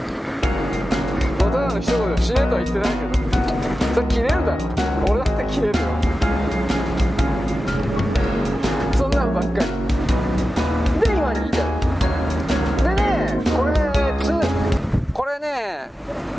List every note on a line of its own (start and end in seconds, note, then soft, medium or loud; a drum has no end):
0.43 0.68 F#1 loud
0.43 1.39 F#3 medium
0.43 0.78 C#4 medium
0.43 2.34 C#4 medium
0.43 0.78 F#4 medium
0.43 1.38 F#4 medium
0.43 5.22 A#4 medium
0.43 0.78 A#4 medium
0.43 0.78 F5 loud
0.43 kick loud
0.43 closed hi-hat medium
0.73 0.89 F1 medium
0.73 closed hi-hat medium
0.91 1.32 F#1 medium
0.91 1.27 C#4 medium
0.91 1.27 F#4 medium
0.91 1.27 A#4 medium
0.91 1.27 F5 medium
0.91 snare medium
0.91 closed hi-hat medium
1.07 snare soft
1.21 kick medium
1.21 closed hi-hat medium
1.39 1.81 A#1 medium
1.39 2.13 A#2 medium
1.39 2.35 E3 medium
1.39 1.75 C#4 medium
1.39 1.75 F#4 medium
1.39 1.75 A#4 medium
1.39 1.75 E5 medium
1.39 kick loud
1.39 closed hi-hat medium
1.70 closed hi-hat medium
1.87 2.29 A#1 medium
1.87 2.23 C#4 medium
1.87 2.23 F#4 medium
1.87 2.23 A#4 medium
1.87 2.23 D#5 medium
1.87 snare medium
1.87 closed hi-hat medium
2.17 kick medium
2.17 snare soft
2.17 closed hi-hat medium
2.35 2.61 B1 loud
2.35 3.10 B2 medium
2.35 6.18 D#3 medium
2.35 2.71 B3 medium
2.35 4.27 B3 medium
2.35 2.71 F#4 medium
2.35 2.71 A#4 medium
2.35 2.71 D#5 loud
2.35 kick loud
2.35 closed hi-hat medium
2.66 2.82 A#1 medium
2.66 closed hi-hat medium
2.84 3.35 G#1 medium
2.84 3.19 B3 medium
2.84 3.19 F#4 medium
2.84 3.20 A#4 medium
2.84 3.20 F5 medium
2.84 snare medium
2.84 closed hi-hat medium
3.14 kick medium
3.14 closed hi-hat medium
3.32 3.74 F#1 medium
3.32 3.68 B3 medium
3.32 3.68 F#4 medium
3.32 3.68 A#4 medium
3.32 3.68 F#5 medium
3.32 kick loud
3.32 closed hi-hat medium
3.63 closed hi-hat medium
3.81 4.22 C#2 medium
3.81 4.16 B3 medium
3.81 4.16 F#4 medium
3.81 4.16 A#4 medium
3.81 4.16 D#5 medium
3.81 snare loud
3.81 closed hi-hat medium
4.10 kick medium
4.10 snare soft
4.10 closed hi-hat medium
4.29 4.55 D#2 loud
4.29 5.03 D#3 medium
4.29 4.64 C#4 medium
4.29 5.25 C#4 medium
4.29 4.64 F#4 medium
4.29 4.64 A#4 medium
4.29 4.64 D#5 loud
4.29 kick loud
4.29 closed hi-hat medium
4.59 4.75 A#1 medium
4.59 closed hi-hat medium
4.77 5.19 C#2 medium
4.77 5.13 C#4 medium
4.77 5.13 F#4 medium
4.77 5.13 A#4 medium
4.77 5.13 F#5 medium
4.77 snare loud
4.77 closed hi-hat medium
5.07 kick medium
5.07 closed hi-hat medium
5.25 5.67 G#1 loud
5.25 5.99 G#2 medium
5.25 6.20 G#3 medium
5.25 5.61 C4 medium
5.25 5.61 F#4 medium
5.25 5.61 G#4 medium
5.25 5.61 D#5 medium
5.25 kick loud
5.25 closed hi-hat medium
5.56 closed hi-hat medium
5.74 6.15 D#2 loud
5.74 6.09 C4 medium
5.74 6.09 F#4 medium
5.74 6.09 G#4 medium
5.74 6.09 F5 medium
5.74 snare loud
5.74 closed hi-hat medium
6.02 kick medium
6.02 closed hi-hat medium
6.21 6.47 C#2 loud
6.21 6.96 C#3 medium
6.21 8.13 F3 medium
6.21 8.13 G#3 medium
6.21 7.95 C#4 medium
6.21 6.57 C#4 loud
6.21 6.57 F4 medium
6.21 7.95 G#4 medium
6.21 6.57 G#4 medium
6.21 6.58 F5 loud
6.21 kick loud
6.21 closed hi-hat medium
6.52 6.68 B1 medium
6.52 closed hi-hat medium
6.69 7.12 A#1 loud
6.69 7.05 C#4 medium
6.69 7.06 F4 medium
6.69 7.06 G#4 medium
6.69 7.06 F5 medium
6.69 snare medium
6.69 closed hi-hat medium
6.85 snare soft
7.00 kick medium
7.00 closed hi-hat medium
7.18 7.60 G#1 loud
7.18 7.53 C#4 medium
7.18 7.54 F4 medium
7.18 7.54 G#4 medium
7.18 7.54 F5 medium
7.18 kick loud
7.18 closed hi-hat medium
7.48 closed hi-hat medium
7.66 8.08 F1 medium
7.66 7.97 C#5 medium
7.66 7.95 F6 medium
7.66 snare medium
7.83 mid tom medium
7.95 8.89 C#4 medium
7.95 8.89 G#4 medium
7.95 8.62 A#4 medium
7.95 8.42 C#6 medium
7.95 floor tom medium
8.15 8.56 F#1 loud
8.15 8.50 G#3 soft
8.15 8.50 A#3 medium
8.15 8.50 A#3 soft
8.15 8.50 F4 medium
8.15 8.50 F#4 medium
8.15 8.51 C#5 medium
8.15 8.51 F5 medium
8.15 kick loud
8.15 crash medium
8.45 closed hi-hat medium
8.63 9.14 G#1 medium
8.63 8.99 A#3 medium
8.63 8.99 F4 medium
8.63 8.99 F#4 medium
8.63 8.99 G#4 medium
8.63 8.94 A#4 medium
8.63 snare medium
8.63 closed hi-hat medium
8.79 snare soft
8.93 9.12 G#4 medium
8.93 kick medium
8.93 closed hi-hat medium
9.11 9.61 A#1 loud
9.11 9.86 A#2 medium
9.11 9.47 G#3 medium
9.11 9.47 A#3 soft
9.11 9.47 A#3 medium
9.11 9.41 C#4 medium
9.11 9.47 E4 medium
9.11 9.47 F#4 medium
9.11 9.42 A#4 medium
9.11 9.47 C#5 medium
9.11 kick loud
9.11 closed hi-hat medium
9.42 10.05 C#4 medium
9.42 9.88 F#4 medium
9.42 closed hi-hat medium
9.60 10.10 F#1 loud
9.60 9.95 A#3 medium
9.60 9.95 E4 medium
9.60 9.95 F#4 medium
9.60 9.95 A#4 medium
9.60 snare loud
9.60 closed hi-hat medium
9.89 10.08 D#4 medium
9.89 10.52 F#4 medium
9.89 kick medium
9.89 snare soft
9.89 closed hi-hat medium
10.08 10.49 B1 loud
10.08 10.43 A#2 medium
10.08 10.82 B2 medium
10.08 10.43 F#3 medium
10.08 10.43 C#4 soft
10.08 10.43 D#4 medium
10.08 10.44 D#4 medium
10.08 10.44 F#4 medium
10.08 10.44 B4 medium
10.08 kick loud
10.08 closed hi-hat medium
10.38 closed hi-hat medium
10.56 10.98 D#2 medium
10.56 10.91 A#2 medium
10.56 10.91 D#4 medium
10.56 10.92 F#4 medium
10.56 10.92 B4 medium
10.56 snare medium
10.56 closed hi-hat medium
10.86 kick medium
10.86 closed hi-hat medium
11.05 11.46 C#2 medium
11.05 11.40 A#3 medium
11.05 11.40 D#4 medium
11.05 11.41 F#4 medium
11.05 11.41 G#4 medium
11.05 kick loud
11.05 closed hi-hat medium
11.35 11.51 A#3 soft
11.35 11.51 C#4 soft
11.35 11.52 D#4 medium
11.35 closed hi-hat medium
11.53 11.78 D#2 medium
11.53 11.88 A#3 medium
11.53 11.88 D#4 medium
11.53 11.88 F#4 medium
11.53 11.88 G#4 medium
11.53 snare loud
11.53 closed hi-hat medium
11.82 11.98 F2 medium
11.82 kick medium
11.82 closed hi-hat medium
12.01 12.42 D#2 medium
12.01 12.75 D#3 medium
12.01 12.93 F#3 medium
12.01 12.36 A#3 medium
12.01 12.48 C#4 soft
12.01 12.36 D#4 medium
12.01 12.36 F#4 medium
12.01 12.37 C#5 medium
12.01 12.94 F5 medium
12.01 kick loud
12.01 closed hi-hat medium
12.30 closed hi-hat medium
12.49 12.74 C#2 medium
12.49 12.84 A#3 medium
12.49 12.94 C#4 medium
12.49 12.85 D#4 medium
12.49 12.94 F#4 medium
12.49 12.85 F#4 medium
12.49 12.94 A#4 medium
12.49 12.85 C#5 medium
12.49 snare medium
12.49 closed hi-hat medium
12.65 snare soft
12.78 12.99 A#1 medium
12.78 kick medium
12.78 closed hi-hat medium
12.97 13.39 G#1 loud
12.97 13.71 G#2 medium
12.97 13.33 G#3 medium
12.97 13.71 A#3 medium
12.97 13.71 C4 soft
12.97 13.90 D#4 medium
12.97 13.33 D#4 medium
12.97 13.46 F#4 medium
12.97 13.33 F#4 medium
12.97 13.42 C5 medium
12.97 13.33 C5 medium
12.97 kick loud
12.97 closed hi-hat medium
13.28 closed hi-hat medium
13.46 13.77 D#2 medium
13.46 13.81 G#3 medium
13.46 13.81 D#4 medium
13.46 13.81 F#4 medium
13.46 13.91 F#4 medium
13.46 13.81 A#4 medium
13.46 13.91 C5 medium
13.46 13.93 D#5 medium
13.46 snare loud
13.46 closed hi-hat medium
13.75 13.91 C2 medium
13.75 kick medium
13.75 closed hi-hat medium
13.94 14.35 C#2 loud
13.94 14.68 C#3 medium
13.94 14.29 G#3 medium
13.94 14.29 C#4 medium
13.94 14.29 F4 medium
13.94 14.77 G#4 medium
13.94 14.30 C#5 medium
13.94 14.68 D#5 medium
13.94 kick loud
13.94 closed hi-hat medium
14.23 14.77 G#3 soft
14.23 14.77 C#4 soft
14.23 14.77 F4 medium
14.23 closed hi-hat medium
14.42 14.77 F2 medium
14.42 14.77 G#3 medium
14.42 14.77 C#4 medium
14.42 14.77 F4 medium
14.42 14.77 G#4 medium
14.42 snare loud
14.42 closed hi-hat medium
14.71 14.77 C#5 medium
14.71 kick medium
14.71 closed hi-hat medium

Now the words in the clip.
もうただの一言で死ねとは言ってないけど。それ切れるだろ。俺だって切れるよ。そんなんばっかり。で今に至る。でねこれつこれね